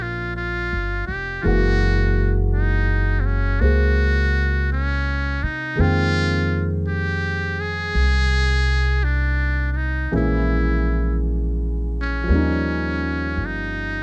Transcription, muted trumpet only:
0.02 0.36 F4 medium
0.36 1.06 F4 medium
1.06 1.43 G4 medium
1.41 1.45 F4 medium
1.41 2.36 F#4 medium
2.53 3.22 D#4 medium
3.20 3.27 C4 soft
3.26 3.62 C#4 medium
3.61 4.70 F#4 medium
4.72 5.45 C#4 medium
5.43 5.82 D#4 medium
5.81 6.71 F4 medium
6.87 7.62 G4 medium
7.61 9.05 G#4 medium
9.04 9.72 D4 medium
9.72 9.78 D4 soft
9.76 10.12 D#4 medium
10.16 11.19 E4 medium
12.01 13.47 C#4 medium
13.46 14.03 D#4 medium

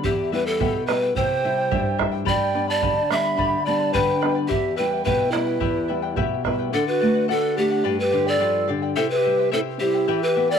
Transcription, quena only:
1.16 1.99 G5 medium
2.28 2.66 G5 medium
2.70 3.13 A5 medium
3.11 3.17 D6 medium
3.16 3.67 B5 medium
3.67 3.96 A5 medium
3.94 4.36 G5 medium
4.50 4.76 E5 medium
4.78 5.04 G5 medium
5.06 5.36 G5 medium
5.34 6.18 B4 medium
5.34 5.39 D5 medium
6.74 6.87 D4 medium
6.88 7.27 F#4 medium
7.30 7.60 D4 medium
7.60 8.00 D4 medium
8.01 8.31 G4 medium
8.01 8.05 A4 medium
8.29 8.70 A4 medium
8.98 9.10 E4 medium
9.12 9.17 A4 medium
9.16 9.50 G4 medium
9.55 9.62 E4 medium
9.83 10.25 E4 medium
10.24 10.29 A4 medium
10.28 10.50 G4 medium
10.51 10.56 B4 medium

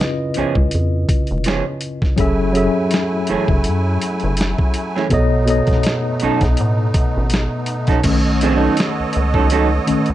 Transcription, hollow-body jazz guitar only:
0.00 muted hollow-body jazz guitar stroke soft
0.36 0.53 F3 medium
0.36 0.54 B3 medium
0.36 0.54 C#4 medium
0.36 0.54 G#4 medium
1.46 1.63 F3 medium
1.46 1.63 B3 medium
1.46 1.64 C#4 medium
1.46 1.64 G#4 medium
2.93 muted hollow-body jazz guitar stroke soft
3.29 3.46 E3 medium
3.29 3.47 A3 medium
3.29 3.47 C#4 medium
3.29 3.47 G#4 medium
4.96 5.07 E3 soft
4.96 5.07 A3 medium
4.96 5.07 C#4 medium
4.96 5.06 G#4 medium
5.85 muted hollow-body jazz guitar stroke soft
6.22 6.39 F#3 medium
6.22 6.39 C#4 medium
6.22 6.40 D#4 medium
6.22 6.40 A4 medium
7.89 8.00 F#3 soft
7.89 8.00 C#4 soft
7.89 7.99 D#4 medium
7.89 7.99 A4 medium
8.42 8.56 F3 medium
8.42 8.57 C4 medium
8.42 8.56 D4 medium
8.42 8.57 G#4 medium
8.56 8.75 F#3 medium
8.56 8.75 C#4 medium
8.56 8.76 D#4 medium
8.56 8.76 A4 medium
9.35 9.46 F#3 medium
9.35 9.46 C#4 medium
9.35 9.46 D#4 medium
9.35 9.46 A4 medium
9.52 9.68 F#3 medium
9.52 9.69 C#4 medium
9.52 9.69 D#4 medium
9.52 9.69 A4 medium

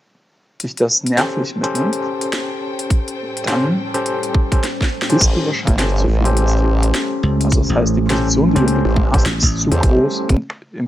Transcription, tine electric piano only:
1.17 1.42 C#4 medium
1.17 1.42 G4 medium
1.17 1.42 A4 medium
1.17 1.42 C5 medium
1.63 3.45 C#4 medium
1.63 3.45 G4 medium
1.63 3.45 A4 medium
1.63 3.45 C5 loud
3.48 3.66 C#4 loud
3.48 3.66 G4 medium
3.48 3.66 A4 medium
3.48 3.66 C5 loud
3.94 4.48 C#4 medium
3.94 4.48 G4 medium
3.94 4.48 A4 medium
3.94 4.48 C5 loud
4.52 4.64 C#4 medium
4.52 4.64 G4 medium
4.52 4.64 A4 medium
4.52 4.64 C5 medium
5.10 5.50 C#4 medium
5.10 5.50 G4 medium
5.10 5.50 A4 medium
5.10 5.50 C5 medium
5.79 6.04 C#4 medium
5.79 6.04 G4 medium
5.79 6.04 A4 medium
5.79 6.04 C5 medium
6.25 8.07 C#4 loud
6.25 8.07 G4 medium
6.25 8.07 A4 medium
6.25 8.07 C5 loud
8.10 8.27 C#4 loud
8.10 8.27 G4 medium
8.10 8.27 A4 medium
8.10 8.28 C5 loud
8.55 9.09 C#4 loud
8.55 9.09 G4 medium
8.55 9.09 A4 medium
8.55 9.09 C5 loud
9.13 9.26 C#4 medium
9.13 9.26 G4 medium
9.13 9.26 A4 medium
9.13 9.26 C5 medium
9.71 10.37 C#4 medium
9.71 10.37 G4 medium
9.71 10.37 A4 medium
9.71 10.37 C5 medium

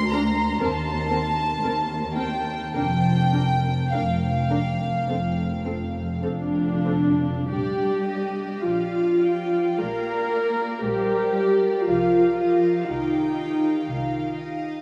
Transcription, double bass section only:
0.00 0.48 D2 medium
0.60 1.50 D#2 medium
1.62 2.61 D#2 medium
2.74 3.79 F1 medium
3.93 4.95 F1 medium
5.09 6.09 F1 medium
6.23 7.35 F1 medium
7.50 8.48 A#1 medium
8.64 9.64 A#1 soft
9.79 10.69 A#1 medium
10.83 11.74 A#1 soft
11.89 12.75 C2 medium
12.89 13.75 C2 medium
13.89 14.75 C2 medium

